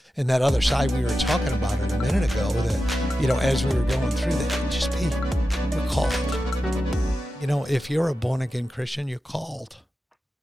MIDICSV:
0, 0, Header, 1, 6, 480
1, 0, Start_track
1, 0, Key_signature, 2, "minor"
1, 0, Tempo, 402685
1, 578, Time_signature, 4, 2, 24, 8
1, 10393, End_track
2, 0, Start_track
2, 0, Title_t, "Supersaw synth"
2, 0, Program_c, 0, 81
2, 579, Note_on_c, 0, 59, 87
2, 579, Note_on_c, 0, 71, 76
2, 579, Note_on_c, 0, 74, 76
2, 579, Note_on_c, 0, 78, 78
2, 579, Note_on_c, 0, 79, 93
2, 1397, Note_off_c, 0, 59, 0
2, 1397, Note_off_c, 0, 71, 0
2, 1397, Note_off_c, 0, 74, 0
2, 1397, Note_off_c, 0, 78, 0
2, 1397, Note_off_c, 0, 79, 0
2, 1429, Note_on_c, 0, 59, 84
2, 1429, Note_on_c, 0, 71, 75
2, 1429, Note_on_c, 0, 74, 75
2, 1429, Note_on_c, 0, 78, 74
2, 1429, Note_on_c, 0, 79, 88
2, 1752, Note_off_c, 0, 59, 0
2, 1752, Note_off_c, 0, 71, 0
2, 1752, Note_off_c, 0, 74, 0
2, 1752, Note_off_c, 0, 78, 0
2, 1752, Note_off_c, 0, 79, 0
2, 1777, Note_on_c, 0, 59, 82
2, 1777, Note_on_c, 0, 71, 75
2, 1777, Note_on_c, 0, 74, 75
2, 1777, Note_on_c, 0, 79, 90
2, 1778, Note_on_c, 0, 78, 75
2, 2471, Note_off_c, 0, 59, 0
2, 2471, Note_off_c, 0, 71, 0
2, 2471, Note_off_c, 0, 74, 0
2, 2471, Note_off_c, 0, 79, 0
2, 2472, Note_off_c, 0, 78, 0
2, 2499, Note_on_c, 0, 59, 92
2, 2499, Note_on_c, 0, 71, 89
2, 2499, Note_on_c, 0, 76, 86
2, 2499, Note_on_c, 0, 79, 103
2, 2500, Note_on_c, 0, 73, 87
2, 3317, Note_off_c, 0, 59, 0
2, 3317, Note_off_c, 0, 71, 0
2, 3317, Note_off_c, 0, 76, 0
2, 3317, Note_off_c, 0, 79, 0
2, 3318, Note_off_c, 0, 73, 0
2, 3348, Note_on_c, 0, 83, 94
2, 3349, Note_on_c, 0, 59, 81
2, 3349, Note_on_c, 0, 71, 76
2, 3349, Note_on_c, 0, 73, 77
2, 3349, Note_on_c, 0, 76, 79
2, 3797, Note_off_c, 0, 73, 0
2, 3797, Note_off_c, 0, 76, 0
2, 3797, Note_off_c, 0, 83, 0
2, 3798, Note_off_c, 0, 59, 0
2, 3798, Note_off_c, 0, 71, 0
2, 3829, Note_on_c, 0, 71, 85
2, 3829, Note_on_c, 0, 73, 85
2, 3829, Note_on_c, 0, 76, 88
2, 3830, Note_on_c, 0, 59, 95
2, 3830, Note_on_c, 0, 81, 101
2, 4392, Note_off_c, 0, 73, 0
2, 4393, Note_off_c, 0, 59, 0
2, 4393, Note_off_c, 0, 71, 0
2, 4393, Note_off_c, 0, 76, 0
2, 4393, Note_off_c, 0, 81, 0
2, 5269, Note_on_c, 0, 59, 82
2, 5269, Note_on_c, 0, 71, 77
2, 5269, Note_on_c, 0, 73, 74
2, 5269, Note_on_c, 0, 74, 76
2, 5269, Note_on_c, 0, 81, 91
2, 5592, Note_off_c, 0, 59, 0
2, 5592, Note_off_c, 0, 73, 0
2, 5592, Note_off_c, 0, 74, 0
2, 5593, Note_off_c, 0, 71, 0
2, 5593, Note_off_c, 0, 81, 0
2, 5618, Note_on_c, 0, 59, 83
2, 5619, Note_on_c, 0, 71, 75
2, 5619, Note_on_c, 0, 73, 75
2, 5619, Note_on_c, 0, 74, 77
2, 5619, Note_on_c, 0, 83, 92
2, 6312, Note_off_c, 0, 59, 0
2, 6312, Note_off_c, 0, 71, 0
2, 6312, Note_off_c, 0, 73, 0
2, 6312, Note_off_c, 0, 74, 0
2, 6312, Note_off_c, 0, 83, 0
2, 6337, Note_on_c, 0, 73, 88
2, 6337, Note_on_c, 0, 81, 105
2, 6338, Note_on_c, 0, 59, 94
2, 6338, Note_on_c, 0, 71, 88
2, 7157, Note_off_c, 0, 59, 0
2, 7157, Note_off_c, 0, 71, 0
2, 7157, Note_off_c, 0, 73, 0
2, 7157, Note_off_c, 0, 81, 0
2, 7187, Note_on_c, 0, 59, 87
2, 7187, Note_on_c, 0, 71, 77
2, 7187, Note_on_c, 0, 85, 94
2, 7188, Note_on_c, 0, 73, 77
2, 7188, Note_on_c, 0, 74, 77
2, 7636, Note_off_c, 0, 71, 0
2, 7637, Note_off_c, 0, 59, 0
2, 7637, Note_off_c, 0, 73, 0
2, 7637, Note_off_c, 0, 74, 0
2, 7637, Note_off_c, 0, 85, 0
2, 7668, Note_on_c, 0, 59, 94
2, 7668, Note_on_c, 0, 71, 87
2, 7668, Note_on_c, 0, 73, 86
2, 7668, Note_on_c, 0, 74, 84
2, 7668, Note_on_c, 0, 78, 101
2, 8232, Note_off_c, 0, 59, 0
2, 8232, Note_off_c, 0, 71, 0
2, 8232, Note_off_c, 0, 73, 0
2, 8232, Note_off_c, 0, 74, 0
2, 8232, Note_off_c, 0, 78, 0
2, 8258, Note_on_c, 0, 71, 82
2, 8258, Note_on_c, 0, 73, 80
2, 8258, Note_on_c, 0, 74, 78
2, 8259, Note_on_c, 0, 59, 89
2, 8259, Note_on_c, 0, 81, 95
2, 8441, Note_off_c, 0, 59, 0
2, 8441, Note_off_c, 0, 71, 0
2, 8441, Note_off_c, 0, 73, 0
2, 8441, Note_off_c, 0, 74, 0
2, 8441, Note_off_c, 0, 81, 0
2, 10393, End_track
3, 0, Start_track
3, 0, Title_t, "Grand piano"
3, 0, Program_c, 1, 0
3, 4420, Note_on_c, 1, 62, 78
3, 4421, Note_on_c, 1, 74, 100
3, 4624, Note_off_c, 1, 62, 0
3, 4624, Note_off_c, 1, 74, 0
3, 4791, Note_on_c, 1, 62, 79
3, 4792, Note_on_c, 1, 74, 90
3, 4915, Note_off_c, 1, 62, 0
3, 4915, Note_off_c, 1, 74, 0
3, 5032, Note_on_c, 1, 62, 77
3, 5033, Note_on_c, 1, 74, 94
3, 5228, Note_off_c, 1, 62, 0
3, 5229, Note_off_c, 1, 74, 0
3, 5379, Note_on_c, 1, 62, 77
3, 5381, Note_on_c, 1, 74, 91
3, 5583, Note_off_c, 1, 62, 0
3, 5584, Note_off_c, 1, 74, 0
3, 5747, Note_on_c, 1, 61, 81
3, 5747, Note_on_c, 1, 73, 96
3, 5946, Note_off_c, 1, 61, 0
3, 5946, Note_off_c, 1, 73, 0
3, 6095, Note_on_c, 1, 73, 93
3, 6096, Note_on_c, 1, 61, 74
3, 6301, Note_off_c, 1, 73, 0
3, 6302, Note_off_c, 1, 61, 0
3, 6816, Note_on_c, 1, 74, 97
3, 6817, Note_on_c, 1, 62, 78
3, 7022, Note_off_c, 1, 62, 0
3, 7022, Note_off_c, 1, 74, 0
3, 7187, Note_on_c, 1, 71, 97
3, 7188, Note_on_c, 1, 59, 79
3, 7386, Note_off_c, 1, 59, 0
3, 7386, Note_off_c, 1, 71, 0
3, 7537, Note_on_c, 1, 57, 79
3, 7538, Note_on_c, 1, 69, 97
3, 7742, Note_off_c, 1, 57, 0
3, 7743, Note_off_c, 1, 69, 0
3, 7909, Note_on_c, 1, 66, 98
3, 7911, Note_on_c, 1, 54, 80
3, 8107, Note_off_c, 1, 54, 0
3, 8107, Note_off_c, 1, 66, 0
3, 8261, Note_on_c, 1, 66, 94
3, 8442, Note_off_c, 1, 66, 0
3, 10393, End_track
4, 0, Start_track
4, 0, Title_t, "Tine electric piano"
4, 0, Program_c, 2, 4
4, 567, Note_on_c, 2, 54, 88
4, 574, Note_on_c, 2, 55, 81
4, 583, Note_on_c, 2, 59, 81
4, 590, Note_on_c, 2, 62, 97
4, 692, Note_off_c, 2, 54, 0
4, 696, Note_off_c, 2, 55, 0
4, 700, Note_off_c, 2, 59, 0
4, 704, Note_off_c, 2, 62, 0
4, 937, Note_on_c, 2, 54, 75
4, 945, Note_on_c, 2, 55, 67
4, 953, Note_on_c, 2, 59, 70
4, 962, Note_on_c, 2, 62, 83
4, 1044, Note_off_c, 2, 54, 0
4, 1048, Note_off_c, 2, 55, 0
4, 1052, Note_off_c, 2, 59, 0
4, 1056, Note_off_c, 2, 62, 0
4, 1285, Note_on_c, 2, 54, 101
4, 1294, Note_on_c, 2, 55, 89
4, 1301, Note_on_c, 2, 59, 88
4, 1309, Note_on_c, 2, 62, 109
4, 1411, Note_off_c, 2, 54, 0
4, 1416, Note_off_c, 2, 55, 0
4, 1419, Note_off_c, 2, 59, 0
4, 1423, Note_off_c, 2, 62, 0
4, 1656, Note_on_c, 2, 54, 90
4, 1664, Note_on_c, 2, 55, 80
4, 1672, Note_on_c, 2, 59, 79
4, 1680, Note_on_c, 2, 62, 98
4, 1725, Note_off_c, 2, 54, 0
4, 1730, Note_off_c, 2, 55, 0
4, 1733, Note_off_c, 2, 59, 0
4, 1738, Note_off_c, 2, 62, 0
4, 2137, Note_on_c, 2, 54, 82
4, 2145, Note_on_c, 2, 55, 76
4, 2153, Note_on_c, 2, 59, 76
4, 2161, Note_on_c, 2, 62, 91
4, 2466, Note_off_c, 2, 54, 0
4, 2470, Note_off_c, 2, 55, 0
4, 2474, Note_off_c, 2, 59, 0
4, 2478, Note_off_c, 2, 62, 0
4, 2487, Note_on_c, 2, 52, 91
4, 2496, Note_on_c, 2, 55, 83
4, 2502, Note_on_c, 2, 59, 80
4, 2512, Note_on_c, 2, 61, 98
4, 2612, Note_off_c, 2, 52, 0
4, 2617, Note_off_c, 2, 55, 0
4, 2620, Note_off_c, 2, 59, 0
4, 2625, Note_off_c, 2, 61, 0
4, 2859, Note_on_c, 2, 52, 77
4, 2867, Note_on_c, 2, 55, 69
4, 2875, Note_on_c, 2, 59, 69
4, 2883, Note_on_c, 2, 61, 83
4, 2965, Note_off_c, 2, 52, 0
4, 2969, Note_off_c, 2, 55, 0
4, 2973, Note_off_c, 2, 59, 0
4, 2977, Note_off_c, 2, 61, 0
4, 3209, Note_on_c, 2, 52, 101
4, 3216, Note_on_c, 2, 55, 90
4, 3225, Note_on_c, 2, 59, 91
4, 3233, Note_on_c, 2, 61, 110
4, 3333, Note_off_c, 2, 52, 0
4, 3337, Note_off_c, 2, 55, 0
4, 3341, Note_off_c, 2, 59, 0
4, 3345, Note_off_c, 2, 61, 0
4, 3578, Note_on_c, 2, 52, 90
4, 3586, Note_on_c, 2, 55, 80
4, 3593, Note_on_c, 2, 59, 81
4, 3602, Note_on_c, 2, 61, 100
4, 3647, Note_off_c, 2, 52, 0
4, 3651, Note_off_c, 2, 55, 0
4, 3654, Note_off_c, 2, 59, 0
4, 3659, Note_off_c, 2, 61, 0
4, 4057, Note_on_c, 2, 52, 82
4, 4067, Note_on_c, 2, 55, 76
4, 4074, Note_on_c, 2, 59, 73
4, 4081, Note_on_c, 2, 61, 93
4, 4386, Note_off_c, 2, 52, 0
4, 4391, Note_off_c, 2, 55, 0
4, 4395, Note_off_c, 2, 59, 0
4, 4398, Note_off_c, 2, 61, 0
4, 4407, Note_on_c, 2, 50, 92
4, 4416, Note_on_c, 2, 54, 82
4, 4423, Note_on_c, 2, 57, 85
4, 4432, Note_on_c, 2, 61, 99
4, 4532, Note_off_c, 2, 50, 0
4, 4537, Note_off_c, 2, 54, 0
4, 4540, Note_off_c, 2, 57, 0
4, 4545, Note_off_c, 2, 61, 0
4, 4780, Note_on_c, 2, 50, 77
4, 4788, Note_on_c, 2, 54, 70
4, 4795, Note_on_c, 2, 57, 69
4, 4804, Note_on_c, 2, 61, 82
4, 4886, Note_off_c, 2, 50, 0
4, 4890, Note_off_c, 2, 54, 0
4, 4893, Note_off_c, 2, 57, 0
4, 4898, Note_off_c, 2, 61, 0
4, 5128, Note_on_c, 2, 50, 101
4, 5135, Note_on_c, 2, 54, 94
4, 5144, Note_on_c, 2, 57, 96
4, 5152, Note_on_c, 2, 61, 109
4, 5252, Note_off_c, 2, 50, 0
4, 5256, Note_off_c, 2, 54, 0
4, 5261, Note_off_c, 2, 57, 0
4, 5265, Note_off_c, 2, 61, 0
4, 5497, Note_on_c, 2, 50, 87
4, 5505, Note_on_c, 2, 54, 84
4, 5514, Note_on_c, 2, 57, 81
4, 5521, Note_on_c, 2, 61, 100
4, 5566, Note_off_c, 2, 50, 0
4, 5570, Note_off_c, 2, 54, 0
4, 5574, Note_off_c, 2, 57, 0
4, 5578, Note_off_c, 2, 61, 0
4, 5975, Note_on_c, 2, 50, 84
4, 5983, Note_on_c, 2, 54, 77
4, 5991, Note_on_c, 2, 57, 74
4, 6000, Note_on_c, 2, 61, 93
4, 6305, Note_off_c, 2, 50, 0
4, 6309, Note_off_c, 2, 54, 0
4, 6313, Note_off_c, 2, 57, 0
4, 6318, Note_off_c, 2, 61, 0
4, 6326, Note_on_c, 2, 50, 92
4, 6334, Note_on_c, 2, 54, 84
4, 6342, Note_on_c, 2, 57, 84
4, 6350, Note_on_c, 2, 61, 101
4, 6452, Note_off_c, 2, 50, 0
4, 6456, Note_off_c, 2, 54, 0
4, 6460, Note_off_c, 2, 57, 0
4, 6463, Note_off_c, 2, 61, 0
4, 6696, Note_on_c, 2, 50, 76
4, 6705, Note_on_c, 2, 54, 71
4, 6713, Note_on_c, 2, 57, 72
4, 6722, Note_on_c, 2, 61, 84
4, 6804, Note_off_c, 2, 50, 0
4, 6808, Note_off_c, 2, 54, 0
4, 6812, Note_off_c, 2, 57, 0
4, 6816, Note_off_c, 2, 61, 0
4, 7047, Note_on_c, 2, 50, 101
4, 7056, Note_on_c, 2, 54, 94
4, 7063, Note_on_c, 2, 57, 94
4, 7070, Note_on_c, 2, 61, 112
4, 7172, Note_off_c, 2, 50, 0
4, 7177, Note_off_c, 2, 54, 0
4, 7180, Note_off_c, 2, 57, 0
4, 7184, Note_off_c, 2, 61, 0
4, 7417, Note_on_c, 2, 50, 87
4, 7424, Note_on_c, 2, 54, 83
4, 7432, Note_on_c, 2, 57, 82
4, 7441, Note_on_c, 2, 61, 97
4, 7486, Note_off_c, 2, 50, 0
4, 7490, Note_off_c, 2, 54, 0
4, 7493, Note_off_c, 2, 57, 0
4, 7498, Note_off_c, 2, 61, 0
4, 7898, Note_on_c, 2, 50, 85
4, 7905, Note_on_c, 2, 54, 78
4, 7914, Note_on_c, 2, 57, 78
4, 7921, Note_on_c, 2, 61, 93
4, 8207, Note_off_c, 2, 50, 0
4, 8222, Note_on_c, 2, 50, 89
4, 8230, Note_off_c, 2, 54, 0
4, 8235, Note_off_c, 2, 57, 0
4, 8238, Note_off_c, 2, 61, 0
4, 8245, Note_on_c, 2, 54, 78
4, 8268, Note_on_c, 2, 57, 80
4, 8293, Note_on_c, 2, 61, 93
4, 8421, Note_off_c, 2, 50, 0
4, 8433, Note_off_c, 2, 54, 0
4, 8446, Note_off_c, 2, 57, 0
4, 8459, Note_off_c, 2, 61, 0
4, 10393, End_track
5, 0, Start_track
5, 0, Title_t, "Sub bass"
5, 0, Program_c, 3, 38
5, 578, Note_on_c, 3, 35, 99
5, 1402, Note_off_c, 3, 35, 0
5, 1429, Note_on_c, 3, 35, 96
5, 1757, Note_off_c, 3, 35, 0
5, 1779, Note_on_c, 3, 35, 98
5, 2476, Note_off_c, 3, 35, 0
5, 2499, Note_on_c, 3, 35, 96
5, 3323, Note_off_c, 3, 35, 0
5, 3349, Note_on_c, 3, 35, 96
5, 3803, Note_off_c, 3, 35, 0
5, 3830, Note_on_c, 3, 35, 94
5, 4397, Note_off_c, 3, 35, 0
5, 4419, Note_on_c, 3, 35, 100
5, 5243, Note_off_c, 3, 35, 0
5, 5269, Note_on_c, 3, 35, 97
5, 5597, Note_off_c, 3, 35, 0
5, 5619, Note_on_c, 3, 35, 98
5, 6317, Note_off_c, 3, 35, 0
5, 6339, Note_on_c, 3, 35, 99
5, 7162, Note_off_c, 3, 35, 0
5, 7187, Note_on_c, 3, 35, 98
5, 7642, Note_off_c, 3, 35, 0
5, 7668, Note_on_c, 3, 35, 100
5, 8236, Note_off_c, 3, 35, 0
5, 8258, Note_on_c, 3, 35, 99
5, 8481, Note_off_c, 3, 35, 0
5, 10393, End_track
6, 0, Start_track
6, 0, Title_t, "Drums"
6, 578, Note_on_c, 9, 36, 118
6, 578, Note_on_c, 9, 42, 81
6, 697, Note_off_c, 9, 42, 0
6, 698, Note_off_c, 9, 36, 0
6, 819, Note_on_c, 9, 39, 62
6, 819, Note_on_c, 9, 42, 70
6, 938, Note_off_c, 9, 39, 0
6, 938, Note_off_c, 9, 42, 0
6, 1059, Note_on_c, 9, 42, 83
6, 1178, Note_off_c, 9, 42, 0
6, 1298, Note_on_c, 9, 46, 99
6, 1417, Note_off_c, 9, 46, 0
6, 1538, Note_on_c, 9, 39, 120
6, 1538, Note_on_c, 9, 42, 82
6, 1657, Note_off_c, 9, 39, 0
6, 1657, Note_off_c, 9, 42, 0
6, 1778, Note_on_c, 9, 42, 70
6, 1897, Note_off_c, 9, 42, 0
6, 2017, Note_on_c, 9, 42, 83
6, 2137, Note_off_c, 9, 42, 0
6, 2258, Note_on_c, 9, 42, 66
6, 2377, Note_off_c, 9, 42, 0
6, 2389, Note_on_c, 9, 76, 60
6, 2499, Note_on_c, 9, 36, 122
6, 2499, Note_on_c, 9, 42, 83
6, 2508, Note_off_c, 9, 76, 0
6, 2618, Note_off_c, 9, 36, 0
6, 2618, Note_off_c, 9, 42, 0
6, 2737, Note_on_c, 9, 39, 64
6, 2737, Note_on_c, 9, 42, 70
6, 2857, Note_off_c, 9, 39, 0
6, 2857, Note_off_c, 9, 42, 0
6, 2978, Note_on_c, 9, 42, 85
6, 3097, Note_off_c, 9, 42, 0
6, 3219, Note_on_c, 9, 36, 64
6, 3219, Note_on_c, 9, 46, 99
6, 3338, Note_off_c, 9, 36, 0
6, 3338, Note_off_c, 9, 46, 0
6, 3459, Note_on_c, 9, 39, 124
6, 3459, Note_on_c, 9, 42, 85
6, 3578, Note_off_c, 9, 39, 0
6, 3578, Note_off_c, 9, 42, 0
6, 3700, Note_on_c, 9, 42, 70
6, 3700, Note_on_c, 9, 76, 61
6, 3819, Note_off_c, 9, 42, 0
6, 3819, Note_off_c, 9, 76, 0
6, 3940, Note_on_c, 9, 42, 84
6, 3940, Note_on_c, 9, 76, 79
6, 4059, Note_off_c, 9, 42, 0
6, 4059, Note_off_c, 9, 76, 0
6, 4179, Note_on_c, 9, 42, 66
6, 4298, Note_off_c, 9, 42, 0
6, 4419, Note_on_c, 9, 36, 126
6, 4419, Note_on_c, 9, 42, 82
6, 4538, Note_off_c, 9, 36, 0
6, 4538, Note_off_c, 9, 42, 0
6, 4659, Note_on_c, 9, 39, 67
6, 4659, Note_on_c, 9, 42, 69
6, 4778, Note_off_c, 9, 39, 0
6, 4778, Note_off_c, 9, 42, 0
6, 4899, Note_on_c, 9, 42, 82
6, 5019, Note_off_c, 9, 42, 0
6, 5138, Note_on_c, 9, 46, 93
6, 5257, Note_off_c, 9, 46, 0
6, 5379, Note_on_c, 9, 39, 127
6, 5379, Note_on_c, 9, 42, 81
6, 5499, Note_off_c, 9, 39, 0
6, 5499, Note_off_c, 9, 42, 0
6, 5621, Note_on_c, 9, 42, 68
6, 5740, Note_off_c, 9, 42, 0
6, 5860, Note_on_c, 9, 42, 84
6, 5979, Note_off_c, 9, 42, 0
6, 6100, Note_on_c, 9, 42, 66
6, 6219, Note_off_c, 9, 42, 0
6, 6229, Note_on_c, 9, 76, 58
6, 6338, Note_on_c, 9, 36, 122
6, 6338, Note_on_c, 9, 42, 80
6, 6348, Note_off_c, 9, 76, 0
6, 6458, Note_off_c, 9, 36, 0
6, 6458, Note_off_c, 9, 42, 0
6, 6579, Note_on_c, 9, 39, 65
6, 6579, Note_on_c, 9, 42, 65
6, 6698, Note_off_c, 9, 39, 0
6, 6698, Note_off_c, 9, 42, 0
6, 6817, Note_on_c, 9, 42, 81
6, 6936, Note_off_c, 9, 42, 0
6, 7057, Note_on_c, 9, 46, 93
6, 7058, Note_on_c, 9, 36, 66
6, 7177, Note_off_c, 9, 46, 0
6, 7178, Note_off_c, 9, 36, 0
6, 7297, Note_on_c, 9, 39, 124
6, 7297, Note_on_c, 9, 42, 78
6, 7416, Note_off_c, 9, 39, 0
6, 7416, Note_off_c, 9, 42, 0
6, 7537, Note_on_c, 9, 42, 67
6, 7537, Note_on_c, 9, 76, 62
6, 7656, Note_off_c, 9, 42, 0
6, 7656, Note_off_c, 9, 76, 0
6, 7778, Note_on_c, 9, 42, 77
6, 7778, Note_on_c, 9, 76, 79
6, 7897, Note_off_c, 9, 42, 0
6, 7897, Note_off_c, 9, 76, 0
6, 8017, Note_on_c, 9, 42, 64
6, 8136, Note_off_c, 9, 42, 0
6, 8257, Note_on_c, 9, 49, 89
6, 8258, Note_on_c, 9, 36, 117
6, 8376, Note_off_c, 9, 49, 0
6, 8377, Note_off_c, 9, 36, 0
6, 10393, End_track
0, 0, End_of_file